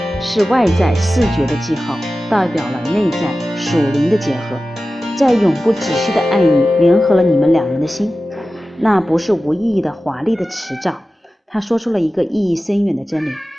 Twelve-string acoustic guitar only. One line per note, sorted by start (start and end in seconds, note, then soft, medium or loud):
0.00 0.38 F2 medium
0.00 0.94 G3 medium
0.00 1.28 C4 medium
0.39 1.21 F2 medium
0.67 1.27 A3 medium
0.95 1.28 G3 medium
1.21 1.47 A#2 medium
1.48 2.56 A#2 medium
1.76 3.40 D4 medium
2.02 3.11 F3 medium
2.58 3.65 A#2 medium
2.85 5.01 A#3 medium
3.12 3.72 F3 medium
3.40 3.94 D4 medium
3.66 4.75 A#2 medium
3.94 5.54 D4 soft
4.22 5.28 G3 medium
4.76 5.81 A#2 medium
5.02 5.89 A#3 medium
5.28 5.85 G3 medium
5.55 5.89 D4 soft
5.76 10.35 F2 medium
5.81 10.39 C3 medium
5.86 10.44 F3 medium
5.86 10.47 A3 medium
5.93 10.51 C4 medium
5.93 10.53 G4 medium